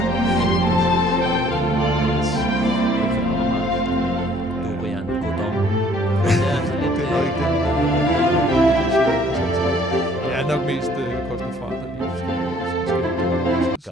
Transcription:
Already playing: F1 F2 G3 A#3 G4 C5 A#5
0.10 G5
0.38 C6
0.65 F3 C4 A4 C5 A5
1.22 G5
1.49 D2 A3 F4 A4 F5
1.77 D5
2.06 F5
2.34 C2 A#3 C4 E4 C5 G5
2.66 D5
2.97 E5
3.25 F1 F2 A3 C4 F4 C5 F5
4.17 A4
4.49 F4
4.79 A4
5.08 C2 C3 C4
5.22 E2 E3 E4
5.37 F2 F3 F4
5.51 G2 G3 G4
5.64 A2 A3 A4
5.93 G2 G3 G4 C5
6.21 F2 F3 F4
6.50 E2 E3 E4
6.64 C2 C3 C4
6.78 D2 D3 D4 D5
7.06 F2 F3 F4
7.35 E2 E3 E4
7.63 D2 D3 D4 F5
8.05 E2 E3 E4
8.20 F2 F3 F4
8.34 D2 D3 D4
8.48 C2 C4 E4 G4 E5 G5
8.75 C4 G4 G5
8.92 G4
9.04 C4 G4 A#4 G5
9.32 F2 C4 A4 D5 F5
9.62 C4 A4 F5
9.90 C4 G4 A4 F5
10.21 C2 C4 F4 A4 C5 F5
10.51 C4 A4 F5
10.81 C4 A4 F5
11.10 C2 C4 G4 E5
11.40 C4 G4 E5
11.69 C4 G4 E5
11.99 F2 C4 A4 F5
12.28 C4 A4 F5
12.58 C4 A4 F5
12.87 F2 C4 G4 A4 C5 F5
13.03 E4
13.18 C4 F4 A4 F5
13.31 D4
13.45 C4 E4 A4 F5
13.60 C4

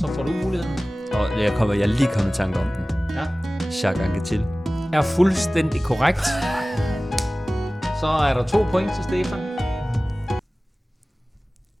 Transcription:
Already playing: B1
0.07 D#3 F#3 B3, closed hi-hat
0.27 D#4
0.42 B1, closed hi-hat
0.62 C#4, closed hi-hat
0.77 B3, snare, clap, closed hi-hat
1.11 B1 D#4 B4, kick, closed hi-hat
1.31 D#4 B4
1.47 B1 D#3 F#3 B3 F#4 D#5, kick, closed hi-hat
1.83 B2 F#4, kick, closed hi-hat
2.02 E4 C#5, snare
2.19 B1, snare, clap, closed hi-hat
2.52 B1 E4 B4, kick, closed hi-hat
2.89 E2, kick, closed hi-hat
3.09 D#4
3.24 E2, closed hi-hat
3.44 C#4, closed hi-hat
3.60 B3, snare, clap, closed hi-hat
3.80 closed hi-hat
3.95 E2 E3 F#3 B3 D#4, kick, closed hi-hat
4.30 E2, kick, closed hi-hat
4.66 E3 E4, kick, closed hi-hat
4.86 snare
5.00 E2 E4 C#5, closed hi-hat, high tom
5.35 E2 G#4 D#5, closed hi-hat, mid tom
5.56 floor tom
5.71 G#1, kick, crash
5.91 D#4
6.07 G#1, closed hi-hat
6.26 C#4, closed hi-hat
6.42 B3 D#5 A#5, snare, clap, closed hi-hat
6.77 G#1 D#3 G#3 B3 D#4, kick, closed hi-hat
7.11 G#1 B4 G#5, kick, closed hi-hat
7.48 G#2 F#4, kick, closed hi-hat
7.68 snare
7.82 G#1 D#5 A#5, snare, clap, closed hi-hat
8.19 G#1, kick, closed hi-hat
8.52 G#1 D#3 G#3 B3 B4 G#5, kick, closed hi-hat
8.73 D#4
8.88 G#1 B4 G#5, closed hi-hat
9.09 C#4, closed hi-hat
9.24 B3, snare, clap, closed hi-hat
9.58 G#1 D#4 A#4 F#5, kick, closed hi-hat
9.94 G#1, kick, closed hi-hat
10.28 G#2 F#4 B4 G#5, kick, closed hi-hat

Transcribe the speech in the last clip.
så får du muligheden. Og jeg, kommer, jeg er lige kommet i tanke om den. Ja. Jacques Anquetil. er fuldstændig korrekt. Så er der to point til Stefan.